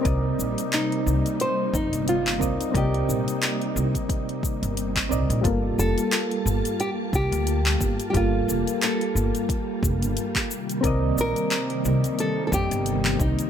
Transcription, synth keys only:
X:1
M:4/4
L:1/8
Q:"Swing 16ths" 1/4=89
K:Gm
V:1 name="Synth keys"
[CBde]6- [CBde] [CBde] | [CBde]6- [CBde] [CBde] | [G,B,FA]6- [G,B,FA] z | [G,B,FA]6- [G,B,FA] z |
[CBde]6- [CBde] z |]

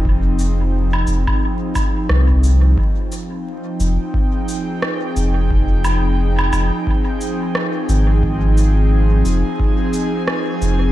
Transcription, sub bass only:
X:1
M:4/4
L:1/8
Q:"Swing 16ths" 1/4=88
K:Fm
V:1 name="Sub bass" clef=bass
F,,,3 F,,, z2 C,,2 | z3 F,,, z3 F,,,- | F,,,3 F,,, z3 A,,,- | A,,,3 F,,, z3 F,,, |]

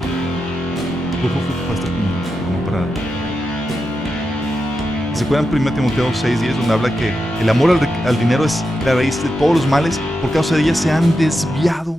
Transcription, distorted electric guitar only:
X:1
M:4/4
L:1/8
Q:1/4=82
K:Dm
V:1 name="Distorted electric guitar" clef=bass
[F,,C,F,]3 [F,,C,F,]4- [F,,C,F,] | [D,A,D]3 [D,A,D]4- [D,A,D] | [A,,E,A,]3 [A,,E,A,]4- [A,,E,A,] | [G,,D,G,]3 [G,,D,G,]4- [G,,D,G,] |]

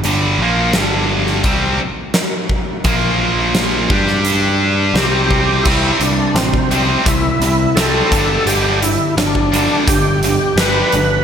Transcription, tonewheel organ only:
X:1
M:4/4
L:1/8
Q:1/4=85
K:C
V:1 name="Tonewheel organ"
z8 | z6 G2 | E D C2 E2 A2 | G E D2 G2 B2 |]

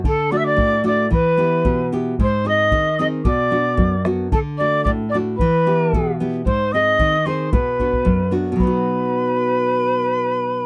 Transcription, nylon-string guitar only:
X:1
M:2/4
L:1/8
Q:1/4=113
K:Bm
V:1 name="Nylon-string guitar"
D, [A,DF] A,, [A,DF] | E, [B,EG] B,, [B,EG] | ^G,, [^B,^D^G] ^D, [B,DG] | B,, [B,DF] F,, [B,DF] |
D, [A,DF] A,, [A,DF] | E, [B,EG] B,, [B,EG] | ^G,, [^B,^D^G] ^D, [B,DG] | B,, [B,DF] F,, [B,DF] |
[B,,F,B,^DF]4- | [B,,F,B,^DF]4 |]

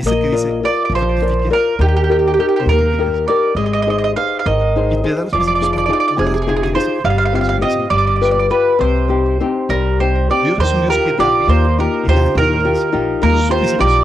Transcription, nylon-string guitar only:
X:1
M:6/8
L:1/8
Q:3/8=68
K:Cm
V:1 name="Nylon-string guitar"
B, [FBd] [FBd] F, [FBd] [FBd] | E, [EGB] [EGB] B, [EGB] [EGB] | A, [EAc] [EAc] E, [EAc] [EAc] | F, [EFA] [EFA] C, [EFA] [EFA] |
G, [CFG] [CFG] G, [FG=B] [FGB] | C, [CEG] [CEG] G, [CEG] [CEG] | [K:Eb] E, [EFG] [EFG] B, [EFG] [EFG] | E, [EFG] [EFG] B, [EFG] [EFG] |]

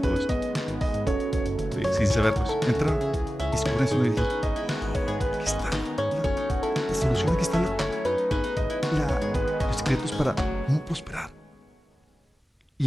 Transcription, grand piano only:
X:1
M:4/4
L:1/16
Q:1/4=116
K:F#dor
V:1 name="Grand piano"
B2 d2 z2 d2 c2 c z4 z | c2 f2 z2 e2 z2 e2 c3 z | B2 d2 z2 c2 B2 d z4 z | c2 f2 z2 e2 z2 e2 c3 z |
B2 d2 z2 c2 B2 d z4 z | c2 z12 z2 |]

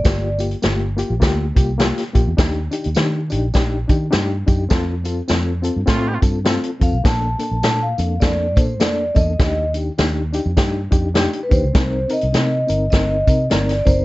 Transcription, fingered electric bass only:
X:1
M:4/4
L:1/16
Q:"Swing" 1/4=102
K:Eblyd
V:1 name="Fingered electric bass" clef=bass
G,,,4 G,,,3 B,,, D,,2 C,,3 z B,,, =E,, | E,,2 z E,, E,2 B,,,2 B,,,2 E,2 G,,2 _G,,2 | F,,4 F,,3 G,, A,,2 G,,3 z F,, _C,, | B,,,2 z B,,, B,,2 F,,2 F,,2 B,,2 F,,2 =E,,2 |
E,,4 E,,3 F,, G,,2 F,,3 z E,, _D,, | C,,2 z C,, C,2 G,,,2 G,,,2 C,2 G,,,2 _G,,,2 |]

